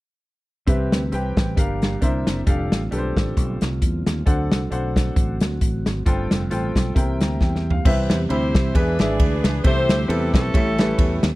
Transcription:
0.67 fingered electric bass C2, grand piano C3 C4 G4 B4 E5, tonewheel organ E3 G3 C4 G4 B4, kick, closed hi-hat
0.92 fingered electric bass D2, snare, closed hi-hat
1.12 fingered electric bass C2, grand piano C4 G4 B4 G5, closed hi-hat
1.37 fingered electric bass A1, kick, snare, closed hi-hat
1.56 fingered electric bass G1, grand piano G2 D4 G4 A#4 F5, tonewheel organ F3 A#3 D4, kick, closed hi-hat
1.82 snare, closed hi-hat
2.01 fingered electric bass C2, grand piano C3 D4 A#4 C5 E5, tonewheel organ D3 C4 E4, kick, closed hi-hat
2.27 fingered electric bass F#1, snare, closed hi-hat
2.46 fingered electric bass F1, tonewheel organ G3 A3 F4, grand piano D4 G4 A4 F5, kick, closed hi-hat
2.72 fingered electric bass A1, snare, closed hi-hat
2.91 fingered electric bass B1, grand piano D4 G4 A4 B4, closed hi-hat
2.98 grand piano C5
3.16 fingered electric bass A1, kick, snare, closed hi-hat
3.37 fingered electric bass B1, kick, closed hi-hat
3.61 fingered electric bass C2, snare, closed hi-hat
3.82 fingered electric bass E2, kick, closed hi-hat
4.07 fingered electric bass D#2, snare, closed hi-hat
4.26 fingered electric bass D2, grand piano D3 D4 A4 C5 F#5, tonewheel organ F#3 C4 F#4, kick, closed hi-hat
4.52 fingered electric bass C2, snare, closed hi-hat
4.71 fingered electric bass B1, grand piano D4 A4 C5 F#5, closed hi-hat
4.96 kick, snare, closed hi-hat
5.16 fingered electric bass A1, kick, closed hi-hat
5.41 fingered electric bass D2, snare, closed hi-hat
5.61 fingered electric bass A1, kick, closed hi-hat
5.86 fingered electric bass G#1, snare, closed hi-hat
6.06 fingered electric bass G1, grand piano G2 F4 A4 C5 G5, tonewheel organ G3 C4 F4, kick, closed hi-hat
6.31 fingered electric bass F1, snare, closed hi-hat
6.51 fingered electric bass A1, grand piano F4 A4 C5 G5, closed hi-hat
6.75 fingered electric bass B1, kick, snare, closed hi-hat
6.95 fingered electric bass C2, grand piano C3 E4 A#4 C5 G5, tonewheel organ E3 A#3 G4, kick, closed hi-hat
7.21 fingered electric bass D2, grand piano A#5, snare, closed hi-hat
7.41 fingered electric bass E2, grand piano G5, kick, snare
7.56 snare
7.70 grand piano F5, floor tom
7.85 fingered electric bass C2, grand piano C3 C4 E4 G4 B4 E5, tonewheel organ E3 G3 C4 G4, kick, crash
8.10 fingered electric bass E2, snare, ride bell
8.29 fingered electric bass D2, grand piano C4 E4 G4 E5 B5, saxophone section E4 G4 C5, ride bell
8.55 fingered electric bass C2, kick, snare, ride bell
8.74 fingered electric bass E2, grand piano E3 D4 E4 G#4 B4 E5, tonewheel organ G#3 D4 G#4, saxophone section D4 G#4 B4, kick, ride bell
8.98 fingered electric bass G#1, grand piano D4 E4 G#4 B4 E5, saxophone section G#4 B4 D5, snare, ride bell
9.20 fingered electric bass D2, kick, ride bell
9.44 fingered electric bass C#2, snare, ride bell
9.64 fingered electric bass C2, grand piano C3 C4 E4 G4 A4 E5, tonewheel organ G3 A3 C4 G4, saxophone section E4 G4 C5, kick, ride bell
9.89 fingered electric bass D2, snare, ride bell
10.08 fingered electric bass E2, grand piano C4 E4 G4 A4 B4, saxophone section A4, ride bell
10.34 fingered electric bass B1, saxophone section C#4 E4 A4, kick, snare, ride bell
10.53 fingered electric bass A1, grand piano A2 C#4 E4 G4 A4 E5, tonewheel organ A3 C#4, kick, ride bell
10.78 grand piano C#4 E4 G4 A4 B4, snare, ride bell
10.99 fingered electric bass E2, kick, ride bell
11.23 fingered electric bass D#2, snare, ride bell

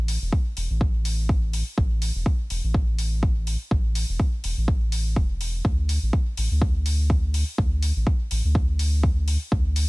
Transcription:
Already playing: sub bass A1
0.08 open hi-hat
0.22 sub bass E1
0.32 kick
0.57 sub bass E1, open hi-hat
0.70 sub bass A1
0.81 kick
1.05 open hi-hat
1.29 kick
1.53 open hi-hat
1.78 sub bass A1, kick
2.02 open hi-hat
2.15 sub bass E1
2.26 kick
2.50 sub bass E1, open hi-hat
2.64 sub bass A1
2.74 kick
2.99 open hi-hat
3.23 kick
3.47 open hi-hat
3.71 sub bass A1, kick
3.95 open hi-hat
4.09 sub bass E1
4.20 kick
4.44 sub bass E1, open hi-hat
4.57 sub bass A1
4.68 kick
4.92 open hi-hat
5.16 sub bass E1, kick
5.41 open hi-hat
5.65 sub bass D2, kick
5.89 open hi-hat
6.02 sub bass A1
6.13 kick
6.37 sub bass A1, open hi-hat
6.51 sub bass D2
6.62 kick
6.86 open hi-hat
7.10 kick
7.34 open hi-hat
7.58 sub bass D2, kick
7.83 open hi-hat
7.96 sub bass A1
8.07 kick
8.31 sub bass A1, open hi-hat
8.44 sub bass D2
8.55 kick
8.79 open hi-hat
9.03 kick
9.28 open hi-hat
9.52 sub bass D2, kick
9.76 open hi-hat

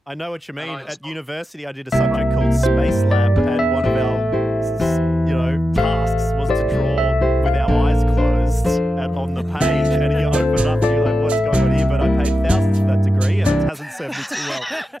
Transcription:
1.92 upright bass C2, nylon-string guitar C3 A#3 E4 G4, tine electric piano E5
2.41 nylon-string guitar A#3 E4 G4
2.63 nylon-string guitar A#3 E4 G4, tine electric piano C5
2.88 upright bass G2, nylon-string guitar G3
3.11 tine electric piano D5
3.36 upright bass E2, nylon-string guitar B3 D4 G#4
3.59 tine electric piano E5
3.84 upright bass A1, nylon-string guitar A3 E4 G4 C5
4.32 nylon-string guitar E4 G4 C5
4.80 upright bass E2, nylon-string guitar E3 E4 G4 C5
5.76 upright bass A1, nylon-string guitar A3 G4 C5, tine electric piano F5
6.48 nylon-string guitar E4 G4 C5, tine electric piano D5
6.72 upright bass C2, nylon-string guitar A3
6.98 tine electric piano E5
7.21 nylon-string guitar E4 G4 C5
7.46 tine electric piano F5
7.68 upright bass A#1, nylon-string guitar A#3 D4 A4 C5
8.17 nylon-string guitar D4 A4 C5
8.64 upright bass F2, nylon-string guitar F3 D4 A4 C5
9.60 upright bass D2, nylon-string guitar D3 C4 F4 A4, tine electric piano E5, shaker
9.85 shaker
10.33 nylon-string guitar C4 F4 A4, tine electric piano C5, shaker
10.56 upright bass A1, nylon-string guitar A2, shaker
10.81 nylon-string guitar C4 F4 A4, tine electric piano D5, shaker
11.05 nylon-string guitar C4 F4 A4
11.30 tine electric piano E5, shaker
11.53 upright bass C2, nylon-string guitar C3 G3 A#3 E4, shaker
11.78 shaker
12.01 nylon-string guitar G3 A#3 E4
12.25 shaker
12.49 nylon-string guitar G2 G3 A#3 E4, upright bass G2, shaker
12.74 shaker
13.21 shaker
13.44 upright bass C2, nylon-string guitar C3 E3 A#3 D4, tine electric piano D5, shaker

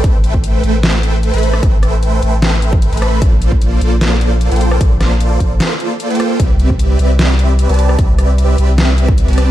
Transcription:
0.04 sub bass A1, supersaw synth A3 A4 C5 E5, kick, closed hi-hat
0.24 closed hi-hat
0.34 kick
0.44 closed hi-hat
0.64 sub bass A1, supersaw synth A3 A4 B4 C5 E5 G5, closed hi-hat
0.83 snare, closed hi-hat
1.03 closed hi-hat
1.23 closed hi-hat
1.34 sub bass A1, supersaw synth A3 A4 B4 C5 E5 B5, closed hi-hat
1.38 closed hi-hat
1.43 closed hi-hat
1.53 cross-stick
1.63 sub bass A1, kick, closed hi-hat
1.83 cross-stick, closed hi-hat
2.03 closed hi-hat
2.22 sub bass A1, supersaw synth A3 A4 B4 C5 E5 G5, closed hi-hat
2.42 snare, closed hi-hat
2.62 closed hi-hat
2.73 kick
2.82 closed hi-hat
2.92 sub bass A1, supersaw synth A3 A4 B4 C5 E5 B5, closed hi-hat
2.97 closed hi-hat
3.02 cross-stick, closed hi-hat
3.22 sub bass A#1, supersaw synth A#3 F4 D5, kick, closed hi-hat
3.42 closed hi-hat
3.52 kick
3.62 closed hi-hat
3.81 sub bass A#1, supersaw synth A#3 F4 A4 C5 D5, closed hi-hat
4.01 snare, closed hi-hat
4.21 closed hi-hat
4.41 closed hi-hat
4.51 sub bass A#1, supersaw synth A#3 F4 A4 C5 G5, closed hi-hat
4.56 closed hi-hat
4.61 closed hi-hat
4.71 cross-stick
4.81 sub bass A#1, supersaw synth A#3 A4 C5 D5, kick, closed hi-hat
5.01 cross-stick, snare, closed hi-hat
5.20 closed hi-hat
5.40 sub bass A#1, supersaw synth A#3 F4 A4 C5 D5, kick, closed hi-hat
5.60 snare, closed hi-hat
5.80 closed hi-hat
6.00 closed hi-hat
6.10 supersaw synth A#3 F4 A4 C5 G5, closed hi-hat
6.15 closed hi-hat
6.20 cross-stick, closed hi-hat
6.40 sub bass C2, kick, closed hi-hat
6.60 closed hi-hat
6.70 kick
6.79 closed hi-hat
6.99 sub bass C2, supersaw synth C4 G4 B4 D5 E5, closed hi-hat
7.19 snare, closed hi-hat
7.39 closed hi-hat
7.59 closed hi-hat
7.69 sub bass C2, supersaw synth C4 G4 B4 D5 A5, closed hi-hat
7.74 closed hi-hat
7.79 closed hi-hat
7.89 cross-stick
7.99 sub bass C2, supersaw synth C4 G4 B4 D5 E5, kick, closed hi-hat
8.18 cross-stick, closed hi-hat
8.38 closed hi-hat
8.58 sub bass C2, supersaw synth C4 G4 B4 D5 E5, closed hi-hat
8.78 snare, closed hi-hat
8.98 closed hi-hat
9.08 kick
9.18 closed hi-hat
9.28 sub bass C2, supersaw synth C4 G4 B4 D5 A5, closed hi-hat
9.33 closed hi-hat
9.38 cross-stick, closed hi-hat

